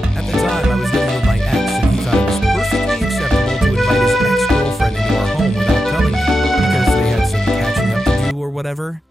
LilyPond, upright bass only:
\new Staff \with { instrumentName = "Upright bass" } { \clef bass \time 4/4 \key g \major \tempo 4 = 202 g,,4 b,,4 b,,4 d,4 | g,,4 b,,4 b,,4 d,4 | g,,2 b,,4 g,,4 | g,,2 b,,4 g,,4 |
g,,2 b,,4 c,4 | d,2 fis,4 d,4 | g,,2 b,,4 g,,4 | }